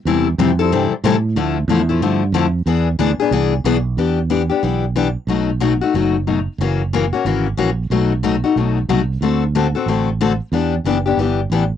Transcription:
X:1
M:4/4
L:1/8
Q:"Swing" 1/4=183
K:Ephr
V:1 name="Steel-string acoustic guitar"
[C,E,G,CEA] z [C,E,G,CEA] [G,CEA] [C,E,G,CEA] z [C,E,G,CEA] z | [D,F,A,E] z [D,F,A,E] [F,A,E] [D,F,A,E] z [D,F,A,E] z | [E,B,D^G] z [E,B,DG] [B,DG] [E,B,DG] z [E,B,DG] z | [K:Em] [E,B,DG] z [E,B,DG] [B,DG] [E,B,DG] z [E,B,DG] z |
[B,,F,A,^DF] z [B,,F,A,DF] [A,DF] [B,,F,A,DF] z [B,,F,A,DF] z | [^C,E,^A,^CF] z [C,E,A,CF] [A,CF] [C,E,A,CF] z [C,E,A,CF] z | [B,,F,A,^DF] z [B,,F,A,DF] [A,DF] [B,,F,A,DF] z [B,,F,A,DF] z | [D,A,CFA] z [D,A,CFA] [CFA] [D,A,CFA] z [D,A,CFA] z |
[E,B,DG] z [E,B,DG] [B,DG] [E,B,DG] z [E,B,DG] z |]
V:2 name="Fingered electric bass" clef=bass
E,,2 F,,2 G,, z A,,2 | D,,2 E,,2 G,,2 F,,2 | E,,2 D,, z C,,2 B,,,2 | [K:Em] E,,4 B,,,4 |
B,,,4 F,,,4 | F,,,4 ^G,,,2 ^A,,,2 | B,,,4 B,,,2 C,,2 | D,,4 A,,,4 |
E,,2 F,,,2 G,,,2 A,,,2 |]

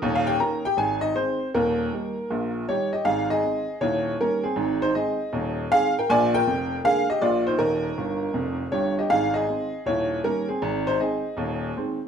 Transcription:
X:1
M:4/4
L:1/16
Q:"Swing" 1/4=159
K:Ab
V:1 name="Upright piano"
z f [Gg]2 [Bb]2 [Gg]2 [Aa]2 [Ee]2 [Cc]4 | [B,B]12 [Gd]2 [Ge]2 | [Af]2 [Ae]6 [_Fd]4 [DB]2 [CA]2- | [CA]2 [Ec]2 [Ae]8 [Af]2 [Bg]2 |
[=da]2 [Bg]6 [Af]2 [Ge]2 [Fd]2 [Ec]2 | [EB]12 [Gd]2 [Ge]2 | [Af]2 [Ae]6 [_Fd]4 [DB]2 [CA]2- | [CA]2 [Ec]2 [Ae]8 z4 |]
V:2 name="Upright piano" clef=bass
[E,,,E,,]4 [E,B,D]4 [A,,,A,,]4 [E,A,]4 | [E,,,E,,]4 [E,G,E]4 [B,,,B,,]4 [E,G,E]4 | [A,,,A,,]4 [E,A,C]4 [E,,,E,,]4 [E,G,B,]4 | [A,,,A,,]4 [E,A,C]4 [E,,,E,,]4 [E,A,C]4 |
[B,,,B,,]4 [F,,,F,,]4 [=D,A,B,]4 [B,,,B,,]4 | [E,,,E,,]4 [G,,,G,,]4 [F,,,F,,]4 [G,,,G,,]4 | [A,,,A,,]4 [E,A,C]4 [E,,,E,,]4 [E,G,B,]4 | [A,,,A,,]4 [E,A,C]4 [E,,,E,,]4 [E,A,C]4 |]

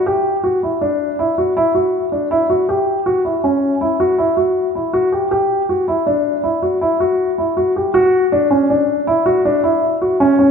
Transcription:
X:1
M:7/4
L:1/8
Q:1/4=160
K:D
V:1 name="Grand piano"
G2 F E D2 E F E F2 D E F | G2 F E C2 E F E F2 E F G | G2 F E D2 E F E F2 E F G | F2 D C D2 E F D E2 F C C |]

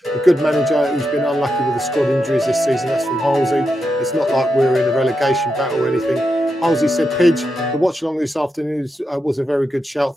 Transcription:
X:1
M:6/8
L:1/16
Q:3/8=128
K:Bdor
V:1 name="Flute"
B4 d2 e4 f2 | d2 e2 f2 g4 f2 | c4 d2 e4 f2 | e2 b2 a2 f4 e2 |
B4 d2 e4 f2 | d2 e2 f2 g3- g/2 e/2 f2 | A4 c2 e4 z2 | d8 z4 |
f2 z8 z2 |]
V:2 name="Bouzouki" clef=bass
[A,,D,B,F]4 [A,,D,B,F]2 [A,,D,B,F]4 [A,,D,B,F]2 | [A,,D,B,F]4 [A,,D,B,F]2 [A,,D,B,F]4 [A,,D,B,F]2 | [A,,E,CE]4 [A,,E,CE]2 [A,,E,CE]4 [A,,E,CE]2 | [A,,E,CE]4 [A,,E,CE]2 [A,,E,CE]4 [A,,E,CE]2 |
[A,,D,B,F]4 [A,,D,B,F]2 [A,,D,B,F]4 [A,,D,B,F]2 | [A,,D,B,F]4 [A,,D,B,F]2 [A,,D,B,F]4 [A,,D,B,F]2 | [A,,E,CE]4 [A,,E,CE]2 [A,,E,CE]4 [A,,E,CE]2 | [B,,D,B,F]4 [B,,D,B,F]2 [B,,D,B,F]4 [B,,D,B,F]2 |
[B,,D,B,F]2 z8 z2 |]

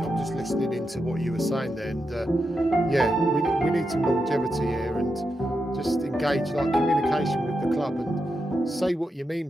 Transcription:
X:1
M:4/4
L:1/8
Q:"Swing" 1/4=134
K:C
V:1 name="Honky-tonk piano"
[Gg]6- [Gg] z | z3 [Ee] [Ff] [Aa]2 [Gg] | [Ff] [Ee] [Aa]4 z2 | z3 [Dd]2 [Ee] [_A_a] [Gg]- |
[Gg]6 z2 |]
V:2 name="Honky-tonk piano"
A,,,2 [G,A,^C] z E,,,2 [G,A,C] z | D,,2 [F,CDE] z A,,,2 [F,CDE] z | G,,2 [G,B,F] z D,,2 [G,B,F] z | C,,2 [B,CDE] z G,,,2 [B,CDE] z |
G,,,2 [B,CDE] z G,,,2 [B,CDE] z |]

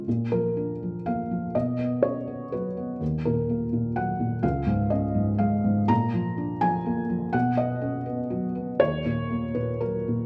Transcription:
X:1
M:3/4
L:1/8
Q:1/4=123
K:Ebm
V:1 name="Felt piano"
z B3 f2 | ^d2 ^c2 =B2 | z B3 g2 | f2 e2 f2 |
b3 a3 | ^f ^d2 z3 | d3 c B2 |]
V:2 name="Felt piano" clef=bass
B,, F, =D F, B, F, | =B,, =B, ^C B, ^F, B, | E,, B,, B, B,, G, B,, | D,, A,, D A,, A, A,, |
B,, F, =D F, B, F, | =B,, =B, ^C B, ^F, B, | E,, B,, B, B,, G, B,, |]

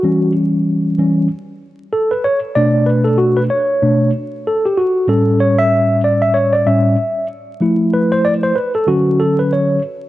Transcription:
X:1
M:4/4
L:1/16
Q:"Swing 16ths" 1/4=95
K:Edor
V:1 name="Tine electric piano"
F2 z8 z2 A B c2 | d2 B A F B c4 z2 A G F2 | A2 c e3 d e c d e4 z2 | z2 B =c d c B A F2 A B ^c2 z2 |]
V:2 name="Tine electric piano" clef=bass
[E,G,C]6 [E,G,C]2 z8 | [B,,A,D]6 z2 [B,,A,D]2 z6 | [A,,G,C]8- [A,,G,C]2 [A,,G,C]2 z4 | [=F,A,E]6 z2 [D,^F,C]6 z2 |]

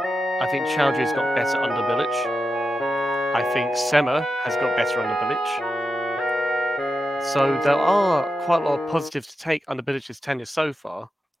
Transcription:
X:1
M:4/4
L:1/8
Q:1/4=107
K:F#
V:1 name="Flute"
f f3 a a g f | f g a a g2 f2 | e z g g a f3 | e6- e z |]
V:2 name="Oboe"
a3 g f2 d2 | c2 c3 z2 B | A2 G2 F2 A2 | G6- G z |]
V:3 name="Bassoon" clef=bass
F,2 D,2 C,2 B,,2 | A,,2 C,2 B,,2 B, z | B,,2 B,2 A,,2 B,,2 | C,2 D,2 E,2 D,2 |]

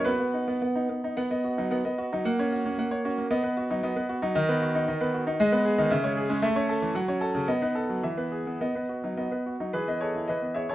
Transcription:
X:1
M:2/4
L:1/16
Q:1/4=112
K:B
V:1 name="Grand piano"
[FB]4 z4 | f d F F, f d F F, | f c F A, f c F A, | d B F F, d B F F, |
d B F2 d B F D | [K:E] d B G D, e c G G, | e c A E, f c A C, | d B A F, e B G B, |
d B F F, d B F F, | [GB] [Bd] [Ac]2 [Bd]2 [ce] [Ac] |]
V:2 name="Grand piano"
B, B, D B, B, D B, D | B, B,2 D B, B,2 D | A, C2 C A,2 C2 | B, B,2 D B, B,2 D |
D, B,2 D D, B,2 z | [K:E] G, B,2 D C, G,2 C | A, C2 z F, C2 z | B, D2 z E, B,2 z |
B, B,2 D B, B,2 D | E, B, G E E, B, G E |]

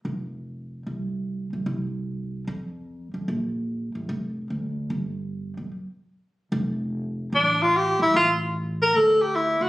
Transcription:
X:1
M:4/4
L:1/8
Q:"Swing" 1/4=148
K:F
V:1 name="Tenor saxophone"
z8 | z8 | z8 | z8 |
z4 D F G E | F z2 B A G E ^F |]
V:2 name="Upright bass" clef=bass
F,,,4 C,,3 =B,,, | C,,4 F,,3 F,, | B,,,3 A,,, F,,,2 D,,2 | G,,,3 =B,,, z4 |
F,,,4 A,,,3 B,,, | A,,,4 D,,3 D,, |]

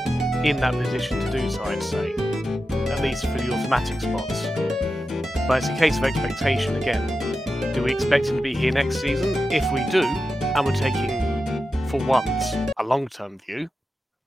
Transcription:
X:1
M:4/4
L:1/8
Q:"Swing" 1/4=226
K:Dm
V:1 name="Steel-string acoustic guitar"
^g ^f e _e d ^F =B d | e f d =B c _B A ^G | G E z2 ^c e g e | f e g ^g a =g f _e |
e d B ^c3 z e | f e g ^g a b =g e | [K:Gm] f A d f g f =e _e | d c B G _A3 z |
z3 =B c e g f | ^f g _a b =a d f a | b a g f4- f | z3 g ^f e d ^c |]
V:2 name="Steel-string acoustic guitar"
[E,=B,D^G] z [E,B,DG] z [E,B,DG] z [E,B,DG] z | [D,G,DEA] z [D,G,DEA] z [D,G,DEA] z [D,G,DEA] z | [^C,E,A,^CG] z [C,E,A,CG] z [C,E,A,CG] z [C,E,A,CG] z | [D,A,CFA] z [D,A,CFA] z [D,A,CFA] z [D,A,CFA] z |
[E,G,^CEA] z [E,G,CEA] z [E,G,CEA] z [E,G,CEA] z | [D,A,CFA] z [D,A,CFA] z [D,A,CFA] z [D,A,CFA] z | [K:Gm] [D,F,B,DG] [B,DG] [D,F,B,DG] z [D,F,B,DG] z [D,F,B,DG] z | [D,F,B,D_A] [B,DA] [D,F,B,DA] z [D,F,B,DA] z [D,F,B,DA] z |
[E,G,CGc] [CGc] [E,G,CGc] z [E,G,CGc] z [E,G,CGc] z | [D,^F,A,D^F] [A,DF] [D,F,A,DF] z [D,F,A,DF] z [D,F,A,DF] z | [D,F,B,DG] [B,DG] [D,F,B,DG] z [D,F,B,DG] z [D,F,B,DG] z | [D,A,C^FA] [CFA] [D,A,CFA] z [D,A,CFA] z [D,A,CFA] z |]
V:3 name="Upright bass" clef=bass
E,,,4 =B,,,4 | A,,,4 E,,4 | A,,,4 E,,,4 | D,,4 A,,,4 |
A,,,4 E,,4 | D,,4 A,,,4 | [K:Gm] G,,,4 D,,4 | B,,,4 F,,,4 |
E,,4 B,,,4 | D,,4 A,,,4 | G,,,4 D,,4 | D,,4 A,,,4 |]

